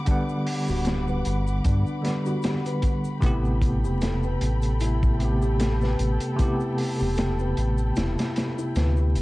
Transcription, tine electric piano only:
Already playing: D3 G3 B3 F#5
0.05 D3 G3 B3
0.11 F#5
2.02 D3 G3 B3
3.20 C3 A3 B3
3.26 G4
5.18 C3 A3 B3
5.24 G4
6.36 C3 A3 B3
6.42 G4

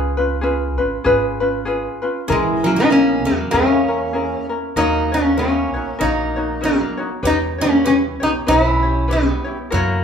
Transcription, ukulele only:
Already playing: C#4 F4 G#4 B4
0.17 C#4 F4 B4
0.41 C#4 F4 G#4 B4
0.78 C#4 F4 B4
1.04 C#4 F4 G#4 B4
1.40 C#4 F4 B4
1.65 C#4 F4 G#4 B4
2.02 C#4 F4 B4
2.28 C#4 E4 G#4 A#4
2.63 C#4 E4 A#4
2.90 C#4 E4 G#4 A#4
3.26 C#4 E4 A#4
3.52 C#4 E4 G#4 A#4
3.88 C#4 E4 A#4
4.13 C#4 E4 G#4 A#4
4.49 C#4 E4 A#4
4.76 D#4 F#4 A#4 C#5
5.12 D#4 F#4 C#5
5.37 D#4 F#4 A#4 C#5
5.74 D#4 F#4 C#5
5.99 D#4 F#4 A#4 C#5
6.36 D#4 F#4 C#5
6.61 D#4 F#4 A#4 C#5
6.97 D#4 F#4 C#5
7.23 G4 B4 C#5
7.58 E4 G4 C#5
7.84 E4 G4 B4 C#5
8.20 G4 C#5
8.47 E4 G4 B4 C#5
8.83 E4 G4 C#5
9.08 E4 G4 B4 C#5
9.44 E4 G4 C#5
9.71 E4 F#4 A#4 C#5

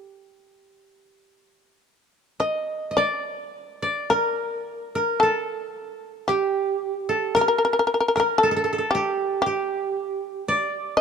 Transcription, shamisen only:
Already playing: G4
2.40 D#5
2.71 D5
2.97 D5
4.10 A#4
5.20 A4
6.28 G4
7.35 A#4
7.41 A#4
7.48 A#4
7.58 A#4
7.65 A#4
7.73 A#4
7.79 A#4
7.87 A#4
7.94 A#4
8.00 A#4
8.08 A#4
8.16 A#4
8.20 A#4
8.38 A4
8.91 G4
9.42 G4
10.97 D#5

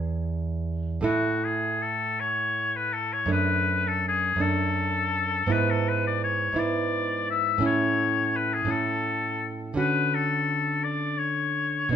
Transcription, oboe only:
1.05 F#4
1.44 G#4
1.82 A4
2.20 C#5
2.76 B4
2.93 A4
3.13 C#5
3.32 B4
3.88 A4
4.08 G#4
4.41 A4
5.52 B4
5.71 A4
5.89 B4
6.07 D5
6.24 C#5
6.59 D5
7.30 E5
7.66 C#5
8.36 B4
8.54 G#4
8.71 A4
9.78 B4
10.15 A4
10.84 D5
11.18 C#5

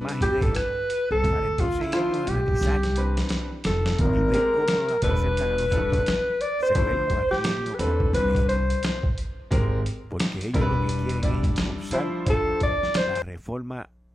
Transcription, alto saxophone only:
0.22 G4
0.42 A4
0.56 B4
1.11 A4
1.60 F4
1.81 E4
1.94 F4
2.29 G4
3.66 A4
4.01 A#4
5.04 B4
6.41 D5
6.63 C5
7.31 G4
7.74 B4
7.79 A4
8.14 B4
8.48 C5
12.30 A4
12.63 D5
12.97 C5

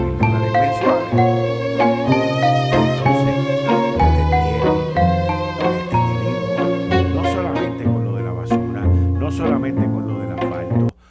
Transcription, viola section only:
Already playing: A3 C4
0.85 C4 D#4
1.79 A#3 C#4
2.74 A3 D#4
3.69 A#3 F4
4.64 F#3 D#4
5.61 F3 D#4
6.58 F3 C#4
7.55 F3 C#4
8.51 A#3
9.46 A#3
10.42 C4

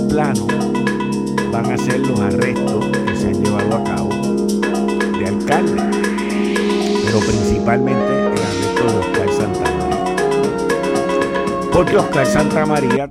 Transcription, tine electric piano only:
Already playing: C#3 G#3 B3 D#4 F4 A#4
0.49 C#3 G#3 B3 D#4 F4 A#4
1.38 C#3 G#3 B3 D#4 F4 G#4
2.16 C#3 G#3 B3 D#4 F4 B4
2.56 C#3 G#3 B3 D#4 F4 C#5
3.19 C#3 G#3 B3 D#4 F4 A#4
3.45 A#5
3.60 G#5
3.71 F5
4.22 G#3 C#4 F4 F#4 A#4
4.63 G#3 C#4 F4 F#4 A#4
5.52 G#3 C#4 F4 F#4 G#4
6.29 G#3 C#4 F4 F#4 G#4
6.69 G#3 C#4 F4 F#4 G4
6.76 G#4
7.33 G#3 C#4 F#4 G#4 F5
7.40 A#4
7.59 G#5
7.85 F#5
8.36 F#3 C#4 D#4 F4 A#4
8.76 F#3 C#4 D#4 F4 C#5
9.65 F#3 C#4 D#4 A#4 F5
10.43 F#3 C#4 D#4 F4 G#4
10.83 F#3 C#4 D#4 F4 G#4
11.09 F#3 C#4 D#4 F4 G#4
12.24 G#3 B3 D#4 F#4 A#4
12.90 G#3 B3 D#4 F#4 A#4

